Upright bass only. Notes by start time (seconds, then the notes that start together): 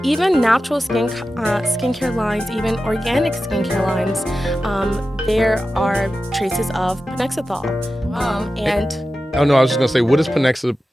Already playing: F2
0.33 F2
0.89 A#1
1.27 F2
1.46 A#1
2.02 F1
2.58 F1
3.14 A#1
3.51 F2
3.70 A#1
4.26 F1
4.82 F1
5.39 A#1
5.77 F2
5.94 A#1
6.51 F1
7.08 F1
7.64 A#1
8.02 F2
8.21 A#1
8.76 D#2
9.33 D#2
9.90 F2